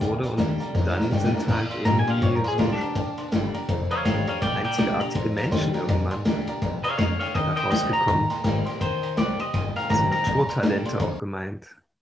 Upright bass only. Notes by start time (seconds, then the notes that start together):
0.01 D2
0.24 muted upright bass stroke
0.38 D#2
0.60 muted upright bass stroke
0.75 F2
0.97 muted upright bass stroke
1.11 G2
1.34 muted upright bass stroke
1.48 A#2
1.70 muted upright bass stroke
1.85 G#2
2.07 muted upright bass stroke
2.22 G2
2.45 muted upright bass stroke
2.59 C2
2.81 muted upright bass stroke
2.96 A#1
3.18 muted upright bass stroke
3.33 G1
3.54 muted upright bass stroke
3.69 F1
3.91 muted upright bass stroke
4.05 G#1
4.28 muted upright bass stroke
4.42 A#1
4.65 muted upright bass stroke
4.79 C2
5.01 muted upright bass stroke
5.15 D2
5.38 muted upright bass stroke
5.52 D#2
5.75 muted upright bass stroke
5.88 F2
6.11 muted upright bass stroke
6.25 D2
6.48 muted upright bass stroke
6.62 A#1
6.84 muted upright bass stroke
6.98 F2
7.21 muted upright bass stroke
7.35 D#2
7.57 muted upright bass stroke
7.71 D2
7.93 muted upright bass stroke
8.08 D#2
8.30 muted upright bass stroke
8.45 G#1
8.67 muted upright bass stroke
8.81 A#1
9.03 muted upright bass stroke
9.17 C2
9.39 muted upright bass stroke
9.54 G1
9.76 muted upright bass stroke
9.90 G#1
10.13 muted upright bass stroke
10.27 A#1
10.49 muted upright bass stroke
10.63 C2
10.85 muted upright bass stroke
11.00 D2